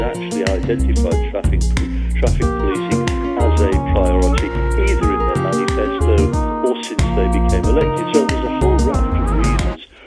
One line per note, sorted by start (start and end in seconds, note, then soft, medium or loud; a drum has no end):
0.00 0.13 A#4 medium
0.14 0.30 F3 medium
0.14 shaker medium
0.31 0.46 A#3 medium
0.31 open hi-hat soft
0.31 shaker soft
0.47 0.63 C4 medium
0.47 finger snap medium
0.47 kick loud
0.47 open hi-hat soft
0.47 shaker soft
0.63 0.95 C4 medium
0.63 low conga medium
0.79 1.04 C2 medium
0.79 shaker medium
0.96 1.10 A#3 medium
0.96 open hi-hat soft
0.96 shaker soft
1.11 1.27 G#4 medium
1.11 kick loud
1.11 open hi-hat soft
1.11 shaker soft
1.44 2.29 A#1 medium
1.44 low conga medium
1.44 udu medium
1.44 shaker medium
1.61 open hi-hat soft
1.61 shaker soft
1.77 1.93 C4 medium
1.77 finger snap medium
1.77 kick loud
1.77 open hi-hat soft
1.77 shaker soft
2.10 shaker medium
2.27 2.39 D#1 medium
2.27 open hi-hat medium
2.27 low conga medium
2.27 udu medium
2.27 shaker soft
2.42 2.67 A#1 loud
2.42 2.58 A#3 medium
2.42 2.75 G4 loud
2.42 kick medium
2.42 open hi-hat soft
2.42 shaker soft
2.59 2.74 A#4 medium
2.74 2.90 F3 medium
2.74 3.41 F4 loud
2.74 shaker medium
2.92 3.07 A#3 medium
2.92 open hi-hat soft
2.92 low conga medium
2.92 shaker soft
3.07 3.24 C4 medium
3.07 finger snap medium
3.07 kick loud
3.07 open hi-hat soft
3.07 shaker soft
3.24 3.38 C#4 medium
3.40 3.65 D#2 medium
3.40 3.71 D#4 medium
3.40 3.55 G#4 medium
3.40 shaker medium
3.57 4.21 A#3 medium
3.57 open hi-hat medium
3.57 shaker soft
3.72 4.97 A#1 loud
3.72 4.38 C#4 loud
3.72 kick loud
3.72 open hi-hat soft
3.72 low conga medium
3.72 shaker soft
3.89 udu medium
4.06 shaker medium
4.22 open hi-hat soft
4.22 shaker soft
4.36 5.01 F3 medium
4.36 5.01 A#4 loud
4.36 finger snap medium
4.36 kick loud
4.36 open hi-hat soft
4.36 shaker soft
4.55 low conga medium
4.71 shaker medium
4.87 open hi-hat soft
4.87 shaker soft
5.01 5.28 A#1 loud
5.01 5.18 A#3 medium
5.01 5.36 G#4 loud
5.01 kick medium
5.01 open hi-hat soft
5.01 shaker soft
5.20 5.35 A#4 medium
5.35 5.51 F3 medium
5.35 6.01 G4 loud
5.35 low conga medium
5.35 shaker medium
5.52 5.67 A#3 medium
5.52 open hi-hat soft
5.52 shaker soft
5.68 5.84 C4 medium
5.68 finger snap medium
5.68 kick medium
5.68 open hi-hat soft
5.68 shaker soft
5.85 5.99 C#4 medium
5.99 6.26 D#2 medium
5.99 6.32 F4 loud
5.99 6.16 G#4 medium
5.99 shaker medium
6.18 6.81 A#3 medium
6.18 open hi-hat medium
6.18 low conga medium
6.18 shaker soft
6.32 6.69 D#4 loud
6.32 kick medium
6.32 open hi-hat soft
6.32 shaker soft
6.66 shaker medium
6.83 open hi-hat medium
6.83 shaker soft
6.97 7.58 A#1 medium
6.97 7.62 F3 medium
6.97 7.59 A#3 medium
6.97 finger snap medium
6.97 kick loud
6.97 open hi-hat soft
6.97 low conga medium
6.97 shaker soft
7.32 shaker medium
7.49 open hi-hat medium
7.49 udu medium
7.49 shaker soft
7.63 7.89 G#1 medium
7.63 7.79 A#3 medium
7.63 8.95 D#4 loud
7.63 kick medium
7.63 open hi-hat soft
7.63 riser medium
7.63 shaker soft
7.81 7.96 A#4 medium
7.81 low conga medium
7.96 8.12 F3 medium
7.96 shaker medium
8.13 8.28 A#3 medium
8.13 open hi-hat medium
8.13 shaker soft
8.29 8.44 C4 medium
8.29 finger snap loud
8.29 kick medium
8.29 open hi-hat soft
8.29 shaker soft
8.46 8.60 C4 medium
8.61 8.87 C2 medium
8.61 8.77 G#4 medium
8.61 low conga medium
8.61 shaker medium
8.78 9.42 A#3 medium
8.78 open hi-hat medium
8.78 shaker soft
8.94 9.77 G#1 loud
8.94 9.28 C4 loud
8.94 kick medium
8.94 open hi-hat soft
8.94 shaker soft
9.12 udu medium
9.26 9.35 G#4 medium
9.26 shaker medium
9.34 9.42 A#4 medium
9.40 9.60 G#4 medium
9.40 open hi-hat medium
9.40 low conga medium
9.45 shaker soft
9.59 9.77 F3 medium
9.59 9.77 G#3 medium
9.59 finger snap medium
9.59 kick medium
9.59 open hi-hat soft
9.59 shaker soft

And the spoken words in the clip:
actually identified traffic traffic policing as a priority, either in their manifesto or since they became elected. So there's a whole raft of reasons